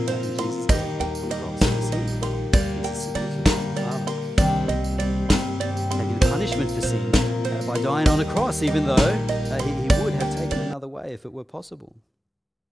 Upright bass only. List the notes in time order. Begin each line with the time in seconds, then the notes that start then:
Already playing: A#2
0.69 D#2
1.00 D#2
1.62 A#1
2.53 D2
3.15 D3
3.45 D3
4.38 C2
4.68 C2
5.30 G2
6.22 A#1
6.84 A#2
7.14 A#2
8.06 D#2
8.37 D#2
8.98 A#1
9.90 D2
10.52 D3